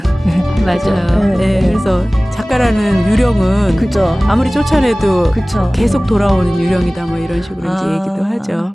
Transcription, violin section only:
\new Staff \with { instrumentName = "Violin section" } { \time 4/4 \key e \dorian \tempo 4 = 115 <d' d''>2. r8 <e' e''>8~ | <e' e''>2.~ \tuplet 3/2 { <e' e''>16 r16 <d' d''>16 <e' e''>16 <fis' fis''>16 <g' g''>16 } | <a' a''>2. r8 <g' g''>8~ | <g' g''>2.~ <g' g''>8 r8 | }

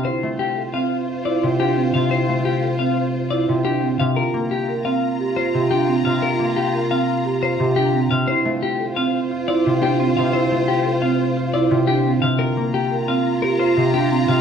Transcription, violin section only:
\new Staff \with { instrumentName = "Violin section" } { \time 6/4 \key d \minor \tempo 4 = 175 <f' c''>1.~ | <f' c''>1~ <f' c''>4. r8 | <f' bes''>1.~ | <f' bes''>1~ <f' bes''>4. r8 |
<f' c''>1.~ | <f' c''>1~ <f' c''>4. r8 | <f' bes''>1. | }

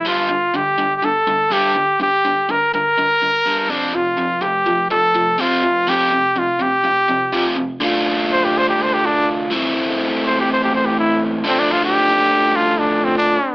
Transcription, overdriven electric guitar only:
\new Staff \with { instrumentName = "Overdriven electric guitar" } { \clef bass \time 4/4 \key g \dorian \tempo 4 = 124 <g, d g>8 <g, d>8 <g, d>8 <g, d>8 <g, d>8 <g, d>8 <g, d g>8 <g, d>8 | <g, d>8 <g, d>8 <g, d>8 <g, d>8 <g, d>8 <g, d>8 <g, d g>8 <c f c'>8 | <c f>8 <c f>8 <c f>8 <c f>8 <c f>8 <c f>8 <c f c'>8 <c f>8 | <f, c f>8 <f, c>8 <f, c>8 <f, c>8 <f, c>8 <f, c>8 <f, c f>8 <f, c>8 |
<d a d' f'>2.~ <d a d' f'>8 <a, e a c' e'>8~ | <a, e a c' e'>2.~ <a, e a c' e'>8 <d f a d'>8~ | <d f a d'>2.~ <d f a d'>8 r8 | }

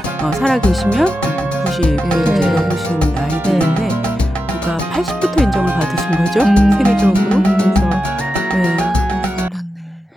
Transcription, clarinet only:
\new Staff \with { instrumentName = "Clarinet" } { \time 4/4 \key f \minor \tempo 4 = 101 r8 aes'8 c''8. des''4 c''8. bes'8~ | bes'4. r2 r8 | r8 ees''8 g''8. aes''4 g''8. f''8 | r8 fes''8 aes''8. bes''4 aes''8. ges''8 | }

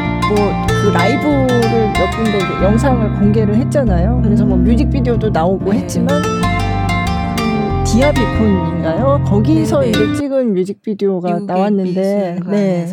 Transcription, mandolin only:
\new Staff \with { instrumentName = "Mandolin" } { \time 4/4 \key bes \major \tempo 4 = 94 d'16 f'16 g'8 a'8 f'8. a'16 g'8 f'16 ees'16 d'16 c'16~ | c'8. r2. r16 | r4. a'16 a'16 f'16 g'8 f'16 g'8 g'8~ | g'8 f'16 ees'2~ ees'8. d'8 | }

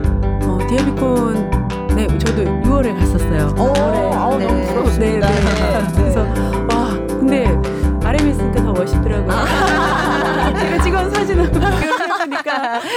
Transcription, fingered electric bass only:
\new Staff \with { instrumentName = "Fingered electric bass" } { \clef bass \time 4/4 \key a \minor \tempo 4 = 81 g,,2 b,,16 r8 d,8. g,,16 r16 | g,,2~ g,,8 b,,8 d,16 r8. | a,,2 c,16 r8 e,,8. a,,16 r16 | a,,2~ a,,8 c,4 a,,8 | }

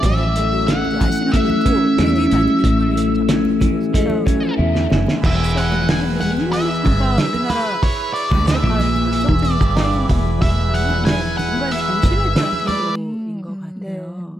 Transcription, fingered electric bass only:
\new Staff \with { instrumentName = "Fingered electric bass" } { \clef bass \time 4/4 \key e \mixolydian \tempo 4 = 92 a,,2 r4 e,8 a,,16 r16 | a,,2 r4 e,8 fis,,16 r16 | e,,2~ e,,8 g,,8 r4 | r8. d,8 ais,,4 e,,8 g,,8. e,,8 |
e,,2~ e,,8 g,,8 r4 | }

